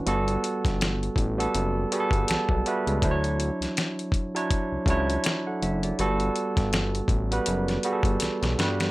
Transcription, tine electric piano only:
0.06 1.21 G3 medium
0.06 1.21 B3 loud
0.06 1.21 F#4 medium
0.06 1.22 A4 loud
1.38 1.85 G3 medium
1.38 1.86 B3 medium
1.38 1.86 F#4 medium
1.38 1.86 A4 loud
1.91 2.58 G3 medium
1.91 2.58 B3 medium
1.91 2.58 F#4 medium
1.91 2.00 G#4 medium
2.00 2.62 A4 loud
2.30 2.63 A5 medium
2.66 2.99 G3 medium
2.66 2.99 B3 medium
2.66 3.00 F#4 medium
2.66 3.00 B4 medium
2.66 3.01 E5 medium
3.03 4.17 F#3 loud
3.03 4.18 D4 medium
3.03 4.18 E4 medium
3.03 3.11 C5 medium
3.11 4.21 C#5 loud
4.35 4.82 F#3 medium
4.35 4.82 D4 medium
4.35 4.83 E4 medium
4.35 4.83 C#5 loud
4.88 5.87 F#3 medium
4.88 5.88 D4 medium
4.88 5.88 E4 medium
4.88 5.26 C#5 loud
5.47 5.62 A4 medium
5.47 5.62 F#5 medium
5.63 5.82 E5 medium
5.84 5.99 F#4 medium
5.84 6.18 D5 medium
5.99 7.13 G3 loud
5.99 7.14 B3 medium
5.99 7.14 F#4 loud
5.99 7.14 A4 loud
7.31 7.78 G3 medium
7.31 7.79 B3 medium
7.31 7.79 F#4 medium
7.31 7.79 B4 medium
7.84 8.50 G3 medium
7.84 8.51 B3 medium
7.84 8.51 F#4 medium
7.84 7.92 G#4 medium
7.93 8.54 A4 medium
8.59 8.90 G3 medium
8.59 8.90 B3 medium
8.59 8.90 F#4 medium
8.59 8.90 B4 medium

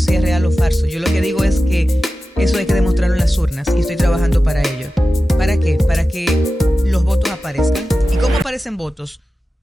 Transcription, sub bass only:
0.08 0.54 D#2 loud
0.58 0.87 D2 medium
1.06 1.21 D#2 loud
1.39 2.00 C2 loud
2.36 2.52 C2 medium
2.69 3.15 A#1 loud
3.19 3.48 C2 medium
3.67 3.82 A#1 medium
4.00 4.61 G#1 loud
4.97 5.27 D2 medium
5.30 5.76 D#2 loud
5.80 6.09 D2 medium
6.28 6.43 D#2 loud
6.60 7.21 C2 loud
7.58 7.74 C2 medium
7.91 8.36 A#1 loud

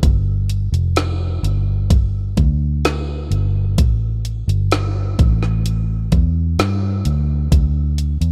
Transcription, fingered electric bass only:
0.03 0.69 G1 loud
0.72 1.39 F1 medium
1.43 2.33 G1 medium
2.37 3.27 D2 medium
3.31 3.78 G1 medium
3.78 4.44 A1 loud
4.48 5.14 G1 medium
5.19 6.08 A1 loud
6.12 6.56 E2 loud
6.59 7.02 G2 medium
7.05 7.49 D2 loud
7.52 8.17 D2 loud
8.21 8.31 E2 medium

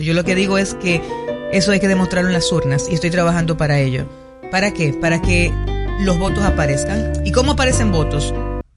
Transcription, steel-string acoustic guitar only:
0.24 0.82 G2 medium
0.24 2.73 D3 soft
0.24 0.67 B3 soft
0.24 1.91 F4 soft
0.24 0.87 G4 soft
0.69 1.28 B3 soft
0.88 1.46 G2 medium
0.88 1.08 G4 medium
1.08 1.29 A#4 medium
1.28 2.72 B3 soft
1.28 1.90 D5 medium
1.49 2.07 G2 medium
1.92 2.72 F4 soft
1.92 2.32 A#4 medium
2.11 2.69 G2 medium
2.33 4.42 B4 medium
2.75 3.32 D3 medium
2.75 3.16 C4 soft
3.17 3.37 C4 soft
3.38 3.95 D3 medium
3.38 3.79 C4 soft
3.80 5.22 C4 soft
4.00 4.57 D3 medium
4.43 5.22 F#4 soft
4.61 5.03 E3 medium
5.05 5.24 F#3 medium
5.23 5.81 G2 medium
5.23 5.44 G4 medium
5.46 5.66 F4 medium
5.67 5.86 G4 medium
5.86 6.43 G2 medium
5.86 6.06 F4 medium
6.06 6.27 G4 medium
6.29 6.47 D4 soft
6.29 7.10 F4 medium
6.48 7.07 G2 medium
6.48 7.51 D4 medium
7.11 7.68 G2 medium
7.53 7.73 D4 soft
7.71 8.29 G2 medium
7.71 8.35 B3 medium
7.71 8.61 D4 medium
7.71 8.61 F4 medium
8.34 8.61 G2 medium
8.34 8.61 B3 medium

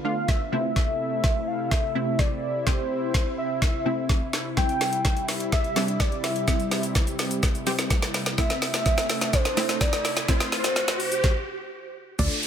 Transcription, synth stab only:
0.04 0.40 A3 medium
0.04 0.40 D4 medium
0.04 0.40 F4 medium
0.52 1.28 C3 medium
0.52 1.29 A3 medium
0.52 1.29 C4 medium
0.52 1.29 E4 medium
1.95 2.31 C3 medium
1.95 2.31 A3 medium
1.95 2.31 C4 medium
1.95 2.31 E4 medium
2.66 3.14 C3 medium
2.66 3.14 A3 medium
2.66 3.14 C4 medium
2.66 3.14 G4 medium
3.85 4.21 C3 medium
3.85 4.21 A3 medium
3.85 4.21 C4 medium
3.85 4.21 E4 medium
4.57 5.04 G3 medium
4.57 5.05 C4 medium
4.57 5.05 E4 medium
5.76 6.12 G3 medium
5.76 6.12 C4 medium
5.76 6.12 D4 medium
6.47 6.95 G3 medium
6.47 6.95 C4 medium
6.47 6.95 E4 medium
7.66 8.02 G3 medium
7.66 8.02 C4 medium
7.66 8.02 G4 medium
8.38 8.85 A3 medium
8.38 8.86 C4 medium
8.38 8.86 E4 medium
9.57 9.93 A3 medium
9.57 9.93 C4 medium
9.57 9.93 E4 medium
10.28 10.76 A3 medium
10.28 10.76 C4 medium
10.28 10.76 E4 medium
12.19 12.47 A3 medium
12.19 12.47 D4 medium
12.19 12.47 F4 medium
12.19 12.47 A4 medium

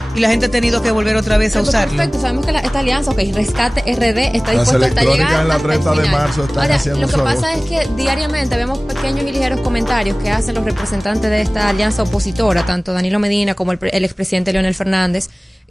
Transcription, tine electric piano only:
0.33 0.41 D4 medium
0.33 0.41 E4 medium
0.33 0.41 G4 medium
0.33 0.41 B4 loud
0.63 0.75 D4 loud
0.63 0.75 E4 medium
0.63 0.75 G4 medium
0.63 0.75 C5 loud
0.78 0.83 D4 medium
0.78 0.83 E4 medium
0.78 0.83 G4 medium
0.78 0.83 C5 loud
1.30 1.40 D4 medium
1.30 1.40 F4 medium
1.30 1.40 G4 medium
1.30 1.40 A#4 medium
1.53 2.09 D4 medium
1.53 2.09 F4 medium
1.53 2.09 G4 medium
1.53 2.09 A#4 medium
2.13 2.41 D4 loud
2.13 2.41 F4 medium
2.13 2.41 G4 medium
2.13 2.41 D5 loud
2.43 2.53 D4 medium
2.43 2.53 F4 medium
2.43 2.53 G4 medium
2.43 2.53 A#4 loud
2.88 3.04 D4 medium
2.88 3.04 F4 medium
2.88 3.04 G4 medium
2.88 3.04 A#4 medium
3.11 3.32 A3 medium
3.11 3.32 C4 medium
3.11 3.32 E4 medium
3.11 3.32 G4 medium
3.33 3.43 A3 medium
3.33 3.43 C4 medium
3.33 3.43 E4 medium
3.33 3.43 G4 loud
3.93 4.02 A3 medium
3.93 4.02 C4 medium
3.93 4.02 E4 medium
3.93 4.02 G4 loud
4.24 4.36 A3 loud
4.24 4.36 C4 medium
4.24 4.36 E4 medium
4.24 4.36 A4 loud
4.38 4.44 A3 medium
4.38 4.44 C4 medium
4.38 4.44 E4 medium
4.38 4.44 A4 loud
4.91 5.01 C4 medium
4.91 5.01 D4 medium
4.91 5.01 F4 medium
4.91 5.01 A4 medium
5.14 5.70 C4 medium
5.14 5.70 D4 medium
5.14 5.70 F4 medium
5.14 5.70 G4 medium
5.74 6.02 C4 loud
5.74 6.02 D4 medium
5.74 6.02 F4 medium
5.74 6.02 C5 loud
6.04 6.14 C4 medium
6.04 6.14 D4 medium
6.04 6.14 F4 medium
6.04 6.14 G4 loud
6.49 6.64 C4 medium
6.49 6.64 D4 medium
6.49 6.64 F4 medium
6.49 6.64 A4 medium
6.72 6.92 D4 medium
6.72 6.92 E4 medium
6.72 6.92 G4 medium
6.72 6.92 B4 medium
6.94 7.04 D4 medium
6.94 7.04 E4 medium
6.94 7.04 G4 medium
6.94 7.04 B4 loud
7.54 7.63 D4 medium
7.54 7.63 E4 medium
7.54 7.63 G4 medium
7.54 7.63 B4 loud
7.85 7.97 D4 loud
7.85 7.97 E4 medium
7.85 7.97 G4 medium
7.85 7.97 C5 loud
7.99 8.04 D4 medium
7.99 8.04 E4 medium
7.99 8.04 G4 medium
7.99 8.04 C5 loud
8.52 8.62 D4 medium
8.52 8.62 F4 medium
8.52 8.62 G4 medium
8.52 8.62 A#4 loud
8.75 9.31 D4 medium
8.75 9.31 F4 medium
8.75 9.31 G4 medium
8.75 9.31 A#4 medium
9.35 9.63 D4 loud
9.35 9.63 F4 medium
9.35 9.63 G4 medium
9.35 9.63 D5 loud
9.65 9.78 D4 loud
9.65 9.78 F4 medium
9.65 9.78 G4 medium
9.65 9.78 C5 loud
9.80 9.88 D4 medium
9.80 9.88 F4 medium
9.80 9.88 G4 medium
9.80 9.88 A#4 loud
10.10 10.31 D4 medium
10.10 10.31 F4 medium
10.10 10.31 G4 medium
10.10 10.31 A#4 loud
10.33 10.54 A3 medium
10.33 10.54 C4 medium
10.33 10.54 E4 medium
10.33 10.54 G4 medium
10.55 10.65 A3 medium
10.55 10.65 C4 medium
10.55 10.65 E4 medium
10.55 10.65 G4 loud
11.15 11.24 A3 medium
11.15 11.24 C4 medium
11.15 11.24 E4 medium
11.15 11.24 G4 loud
11.46 11.58 A3 loud
11.46 11.58 C4 medium
11.46 11.58 E4 medium
11.46 11.58 A4 loud
11.60 11.65 A3 medium
11.60 11.65 C4 medium
11.60 11.65 E4 medium
11.60 11.65 A4 loud

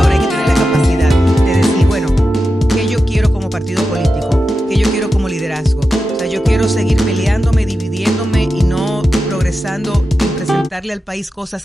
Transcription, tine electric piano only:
0.00 0.33 C4 medium
0.00 0.33 E4 medium
0.00 0.33 F4 medium
0.00 0.33 A4 medium
0.47 0.55 C4 medium
0.47 0.55 E4 medium
0.47 0.56 F4 medium
0.47 0.56 A4 medium
0.57 1.09 C4 medium
0.57 1.09 E4 medium
0.57 1.11 F4 medium
0.57 1.10 A4 medium
1.10 2.02 C4 loud
1.10 2.02 E4 medium
1.10 2.02 G4 medium
1.10 2.02 A4 loud
2.17 4.01 G2 medium
2.17 4.01 A#3 medium
2.17 4.02 D4 medium
2.17 4.02 F4 medium
2.17 3.76 A4 medium
3.79 3.95 A4 soft
3.79 3.95 D5 medium
3.95 4.05 C5 medium
3.95 4.05 F5 medium
4.05 4.21 A#4 medium
4.05 4.21 E5 medium
4.22 4.32 A4 soft
4.22 4.47 D5 medium
4.31 6.42 C4 medium
4.31 5.63 E4 medium
4.31 5.63 G4 medium
4.31 5.64 A4 medium
5.93 6.09 A4 soft
5.93 6.09 E5 medium
6.10 6.35 G4 medium
6.10 6.35 C5 medium
6.36 6.62 E4 medium
6.36 6.46 A4 medium
6.45 8.29 G2 medium
6.45 8.30 A#3 medium
6.45 8.30 D4 medium
6.45 8.30 F4 medium
6.45 8.31 A4 medium
8.33 10.44 D3 medium
8.33 10.44 C4 medium
8.33 10.44 E4 medium
8.33 10.45 F4 medium
8.33 10.45 A4 medium
10.48 10.70 D3 medium
10.48 10.70 C4 medium
10.48 10.70 E4 medium
10.48 10.70 F4 medium
10.48 10.70 A4 medium

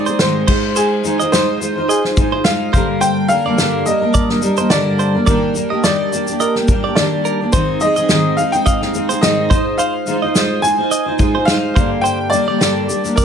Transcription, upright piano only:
0.00 0.16 D5 loud
0.20 0.78 C5 medium
0.77 1.34 G#4 medium
1.32 1.90 C5 loud
1.89 2.41 G#4 medium
2.44 3.03 F5 loud
3.01 3.30 G5 loud
3.28 3.82 F5 loud
3.86 4.73 D#5 loud
4.70 5.23 D5 loud
5.26 5.85 A#4 medium
5.84 6.42 D5 loud
6.40 6.98 A#4 medium
6.95 7.54 D5 medium
7.52 7.79 C5 medium
7.81 8.39 D#5 loud
8.37 8.52 F5 medium
8.52 8.66 G5 medium
8.66 9.18 F5 medium
9.21 9.74 D#5 medium
9.78 10.30 F5 medium
10.62 11.43 G#5 loud
11.45 11.99 F5 loud
12.01 12.29 G5 loud
12.30 13.12 D5 loud
13.16 13.24 A#4 medium

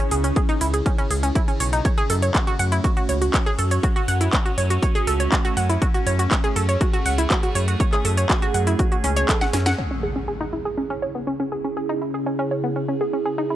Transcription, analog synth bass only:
0.11 0.32 C#2 loud
0.61 0.82 C#2 loud
1.10 1.31 C#2 loud
1.60 1.81 B1 loud
2.10 2.30 F#2 loud
2.59 2.80 F#2 loud
3.09 3.30 C#2 medium
3.58 3.79 F#2 loud
4.08 4.29 F#2 loud
4.58 4.78 F#2 loud
5.07 5.28 C#2 medium
5.57 5.77 F#2 loud
6.06 6.27 F#2 loud
6.56 6.77 F#2 loud
7.06 7.26 C#2 medium
7.55 7.76 F#2 loud
8.05 8.25 F#2 loud
8.54 8.75 F#2 loud
9.04 9.25 C#2 medium
9.54 9.74 F#2 loud

